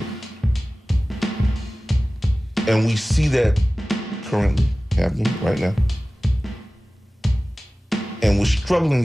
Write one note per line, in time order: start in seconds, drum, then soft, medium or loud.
0.23 closed hi-hat medium
0.44 kick medium
0.56 closed hi-hat medium
0.89 kick medium
0.89 closed hi-hat medium
1.10 snare soft
1.22 snare loud
1.22 closed hi-hat medium
1.40 kick medium
1.40 snare soft
1.56 open hi-hat soft
1.89 kick medium
1.89 closed hi-hat medium
2.22 kick medium
2.22 closed hi-hat medium
2.57 snare loud
2.57 closed hi-hat medium
2.89 closed hi-hat medium
3.10 kick medium
3.23 closed hi-hat medium
3.44 kick medium
3.56 kick medium
3.56 closed hi-hat medium
3.78 snare soft
3.90 snare loud
3.90 closed hi-hat medium
4.12 snare soft
4.24 open hi-hat soft
4.42 kick medium
4.57 kick loud
4.57 closed hi-hat medium
4.91 kick medium
4.91 closed hi-hat medium
5.25 snare loud
5.25 closed hi-hat medium
5.57 closed hi-hat medium
5.78 kick medium
5.89 closed hi-hat medium
6.23 kick medium
6.23 closed hi-hat medium
6.44 snare soft
7.24 kick medium
7.24 closed hi-hat medium
7.57 closed hi-hat medium
7.92 snare loud
7.92 closed hi-hat medium
8.24 kick medium
8.24 open hi-hat soft
8.44 kick medium
8.57 closed hi-hat medium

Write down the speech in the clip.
it. And we see that currently happening right now. And we're struggling,